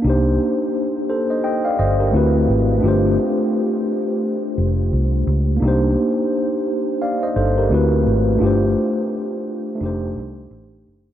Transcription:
0.00 A#3 D4
0.04 C2 D#4 G4
0.10 C5
1.09 A4 C5
1.30 C5 D#5
1.44 D#5 G5
1.65 D5 F5
1.79 G1 C5 D#5
2.00 G4 A#4
2.11 D2 A3 C4 E4
2.15 F#4 B4
2.49 G#1
2.77 A3 D4
2.83 G1 F4 G4
2.88 C5
4.58 F1
4.92 C2
5.27 C#2
5.57 A#3 D4
5.62 C2 D#4 G4
5.68 C5
7.02 D5 F5
7.23 C5 D#5
7.36 G1 A4 C5
7.58 G4 A#4
7.69 D2 A3 C4 E4 F#4
7.75 B4
8.06 G#1
8.35 A3 D4
8.41 G1 F4 G4
8.46 C5
9.75 A3 D4
9.81 F1 D#4 G4
9.86 C5
10.16 C2
10.51 A1
10.87 F#1

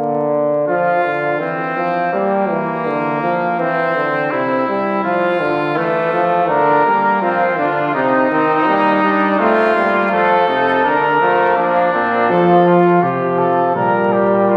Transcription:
Already playing: D3
0.68 F3 F4
1.05 D3
1.41 E3 C4
1.77 F3
2.13 G3 A#3
2.50 E3
2.86 D3
3.23 F3
3.59 E3 C4
3.96 D3
4.31 C3 E4
4.68 G3
5.04 F3 F4
5.41 D3
5.77 E3 A3
6.13 F3
6.49 D3 D4 A#4
6.86 G3 A#3
7.21 F3 C4 F4
7.58 D3 D4
7.94 C3 D#4
8.31 D#3 C4
8.67 G3 A#3
9.03 G3 D4
9.39 A3 C4 F4
9.75 G3 A#3
10.12 F3 A3 A4
10.49 C3 D#4
10.84 D3 D4 A#4
11.21 F3 A3
11.57 F3 A#3 D4
11.94 A#2 C4
12.30 F3 A4
12.66 F4
13.03 C3 F3 G4
13.38 A4
13.75 A#2 G3 A#4
14.13 G4
14.49 F4

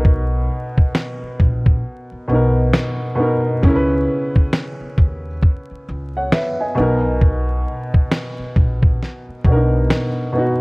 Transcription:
Already playing: B1 B2 B3 D#4 A#4
0.05 kick
0.78 kick
0.95 snare
1.23 muted upright bass stroke
1.40 A#1, kick
1.66 kick
2.12 muted upright bass stroke
2.28 B1 B2 B3
2.32 D#4 A#4
2.74 snare
3.15 B2 B3
3.20 D#4 A#4
3.62 C#2 C#3 C#4, kick
3.67 E4 A#4
3.76 B4
4.36 kick
4.53 snare
4.81 muted upright bass stroke
4.98 D#2, kick
5.42 kick
5.71 muted upright bass stroke
5.88 C#2
6.17 C#5 F#5
6.32 B4 E5, snare
6.60 D#5 G#5
6.75 B1 B2 B3
6.79 D#4 A#4
7.21 kick
7.94 kick
8.12 snare
8.39 muted upright bass stroke
8.56 A#1, kick
8.83 kick
9.03 snare
9.29 muted upright bass stroke
9.45 B1 B2 B3, kick
9.50 D4 A#4
9.56 D#4
9.90 snare
10.32 B2 B3
10.37 D#4 F#4

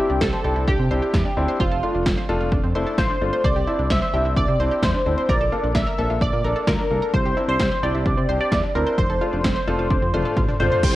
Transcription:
Already playing: G4
0.00 C4 D4 E4
0.10 C2 D4
0.21 C2 C4 A4, kick, snare
0.33 C5
0.44 C2 C4 D4 E4 G4
0.56 C2 E4
0.67 C2 D4 G4, kick
0.79 C3 C4
0.91 C2 C4 D4 E4 C5
1.02 G4
1.13 E2 E4, kick, snare
1.25 D4
1.37 D2 C4 D4 E4
1.48 C5
1.60 F1 F4 C5, kick
1.71 F1 A4
1.83 A3 D4 F4
1.95 F1 D4
2.06 F1 C4, kick, snare
2.18 C5
2.29 F1 A3 D4 F4 A4
2.41 F1 F4
2.52 F1 D4, kick
2.64 F2 C4
2.75 F1 A3 D4 E4 C5
2.87 A4
2.98 A1 F4 C5, kick, snare
3.10 D4
3.21 G1 A3 C4 D4 F4
3.33 C5
3.44 C2 C5 D5, kick
3.56 C2 G4
3.67 C4 D4 E4
3.79 C2 D4
3.90 C2 C4 E5, kick, snare
4.02 C5
4.14 C2 C4 D4 E4 G4
4.25 C2 E4
4.37 C2 D4 D5, kick
4.48 C3 C4
4.60 C2 C4 D4 E4 C5
4.71 G4
4.83 E2 E4 C5, kick, snare
4.94 D4
5.06 D2 C4 D4 E4
5.18 C5
5.29 A#1 A#4 D5, kick
5.41 A#1 A4
5.52 A#3 D4 F4 A4
5.64 A#1 D4
5.75 A#1 A#3 E5, kick, snare
5.87 A#4
5.98 A#1 A#3 D4 A4
6.10 A#1 F4
6.21 A#1 D4 D5, kick
6.33 A#2 A#3
6.44 A#1 A#3 D4 A4 A#4
6.56 A4
6.67 D2 F4 A#4, kick, snare
6.79 D4
6.90 C2 A#3 D4 A4
7.02 A#4
7.14 C2 C5, kick
7.25 C2 G4
7.37 C4 D4 E4
7.48 C2 D4 C5
7.60 C2 C4, kick, snare
7.72 C5
7.83 C2 C4 D4 E4 G4 D5
7.94 C2 E4
8.06 C2 D4, kick
8.17 C3 C4
8.29 C2 C4 D4 G4 C5
8.41 G4 D5
8.52 E2 E4, kick, snare
8.64 D4
8.75 D2 C4 D4 E4 A#4
8.87 C5
8.98 F1 C5, kick
9.10 F1 A4
9.21 A3 D4 F4
9.33 F1 D4
9.44 F1 C4, kick, snare
9.56 C5
9.67 F1 A3 D4 F4 A4
9.79 F1 F4
9.90 F1 D4, kick, high tom
10.02 F2 C4
10.14 F1 A3 D4 F4 C5, mid tom
10.25 A4
10.37 A1 F4, kick, mid tom
10.48 D4, mid tom
10.60 G1 A3 C4 D4 F4 C5, floor tom
10.71 C5, floor tom
10.83 C2 C3 C4 E4 G4 G5, kick, closed hi-hat, crash, downlifter

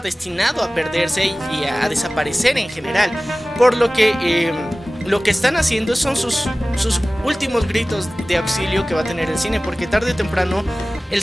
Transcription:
0.53 A#3
0.81 D#4
0.95 D#3 D#4 D#5, high conga
1.09 D4, high conga
1.23 G3 G4 A#4, high conga, claves
1.38 D#3 C4 D#4 D#5, high conga
1.53 high conga
1.67 G#3 C4 G#4 C5, high conga, claves
1.82 G#3, high conga
1.96 D3 A#3 D4 D5, high conga
2.11 high conga, claves
2.25 F3 F4 G#4, high conga
2.40 high conga
2.54 D#3 D#4 D#5, high conga
2.69 high conga, claves
2.83 G3 A#3 G4 A#4, high conga
2.98 high conga
3.12 D#3 D#4 D#5, high conga, claves
3.27 D#3 D#4 D#5, high conga
3.42 D4, high conga
3.56 G3 G4 A#4, high conga, claves
3.70 D#3 D#4 D#5, high conga
3.85 C4, high conga
3.99 G#3 C4 G#4 C5, high conga, claves
4.14 high conga
4.28 D3 D4 D#4 D5, high conga
4.43 D4, high conga, claves
4.57 F3 F4 G#4, high conga
4.72 high conga
4.86 D#3 D#4 D#5, high conga
5.01 low conga, claves
5.15 G3 G4 A#4, low conga
5.30 low conga
5.44 D#3 D#4 D#5, low conga, claves
5.58 D#2 D#3 D#4, high bongo, high conga
5.73 G3 G4, high conga
5.87 high bongo, high conga, claves
6.02 A#1 D#3 A#3 D#4, high bongo, high conga
6.16 G3 G4, high bongo, high conga
6.31 D4 D#4 D#5, high bongo, high conga, claves
6.45 C2 C4, high bongo, low bongo, high conga
6.60 A#3 C4 C5, high bongo, high conga
6.74 G3, high bongo, high conga, claves
6.90 F3 G3 G4, high conga
7.03 G3, high bongo, high conga
7.17 D#2 D#4 D#5, high bongo, high conga
7.32 high bongo, high conga, claves
7.46 C4 C5, high bongo, high conga
7.60 F2, high bongo, low bongo, high conga
7.75 D#3 D#4, high bongo, high conga, claves
7.89 D#3 D#4, high bongo, high conga
8.04 A3 A4, high conga
8.19 high bongo, high conga, claves
8.32 C2 D#3 A3 D#4, high bongo, high conga
8.47 A3 A4, high bongo, high conga
8.62 D4 D#4 D#5, high bongo, high conga, claves
8.76 A#1, high bongo, low bongo, high conga
8.90 A#3 C4 A#4, high bongo, high conga
9.05 A#3, high bongo, high conga, claves
9.19 F3 C4 F4, high conga
9.35 high bongo, high conga
9.49 D2 D4 D5, high bongo, high conga
9.64 high bongo, high conga, claves
9.79 A#3 A#4, high bongo, high conga
9.93 D#2, high bongo, low bongo
10.07 D#3 D#4, high bongo, low conga, claves
10.22 D#3 D#4, high bongo, high conga
10.37 G3 G4, high conga
10.51 high bongo, high conga, claves
10.65 A#1 D#3 A#3 D#4, high bongo, high conga
10.80 G3 G4, high bongo, high conga
10.95 D#4 D#5, high bongo, high conga, claves

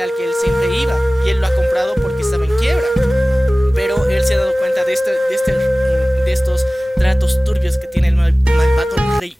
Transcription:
Already playing: A#4
0.47 C2
1.47 C5
1.89 C5
1.97 C2 A#4
2.22 G#4
2.47 A#4
2.96 C2 C5
3.03 A#4
3.11 C5
3.48 G#4
3.73 A#4
3.97 C2 B4
4.11 C5
5.47 C2
6.97 C2
7.97 C2
8.47 A#4
8.90 A#4
8.96 C2 G#4

